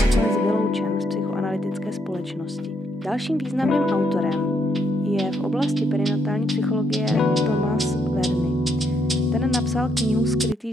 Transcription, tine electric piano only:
0.00 0.16 A3 medium
0.00 0.17 D4 medium
0.00 0.19 F#4 medium
0.00 0.20 B4 medium
0.15 3.62 G3 medium
0.15 3.65 D4 medium
0.20 3.66 E4 medium
0.20 3.67 B4 medium
3.63 7.11 G3 medium
3.63 7.12 D4 medium
3.68 7.14 E4 medium
3.68 7.15 B4 medium
7.11 10.52 E3 medium
7.11 10.52 A3 medium
7.15 10.52 D4 medium
7.15 10.52 F#4 medium
7.19 10.52 B4 medium

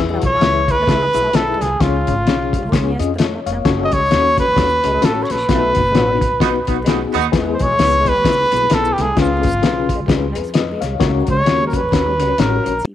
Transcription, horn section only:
6.40 6.49 B3 medium
6.40 6.49 D#4 medium
6.40 6.49 F#4 medium
6.67 6.75 B3 medium
6.67 6.76 D#4 medium
6.67 6.76 F#4 medium
6.86 6.98 B3 medium
6.86 6.98 D#4 medium
6.86 6.98 F#4 medium
7.13 7.25 B3 medium
7.13 7.25 D#4 medium
7.13 7.25 F#4 medium

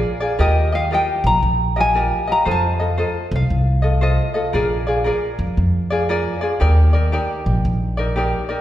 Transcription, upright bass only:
0.39 0.94 D#2 medium
1.24 1.36 A#1 loud
1.43 2.10 A#1 medium
2.46 3.02 F2 medium
3.31 3.44 C2 loud
3.50 4.18 C2 medium
4.54 5.09 A#1 medium
5.39 5.51 F2 medium
5.57 6.25 F2 medium
6.61 7.16 D#2 medium
7.46 7.58 A#1 medium
7.65 8.32 A#1 medium

